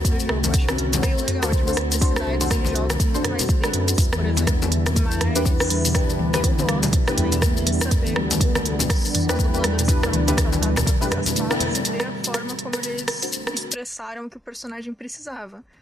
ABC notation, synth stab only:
X:1
M:4/4
L:1/16
Q:"Swing 16ths" 1/4=122
K:Em
V:1 name="Synth stab"
[DFAc]8- [DFAc]3 [DFAc]2 [DFAc]3 | [DFAc]3 [DFAc]6 [DFAc]4 [DFAB]3 | z8 z3 [DEGB]2 [DEGB]3 | [DEGB]3 [DEGB]6 [DEGB]6- [DEGB]- |
[DEGB]8- [DEGB]3 [DEGB]2 [DEGB]3 | [DEGB]3 [DEGB]6 [DEGB]4 [DEGA]3 | z8 z3 [DFAc]2 [DFA]3 |]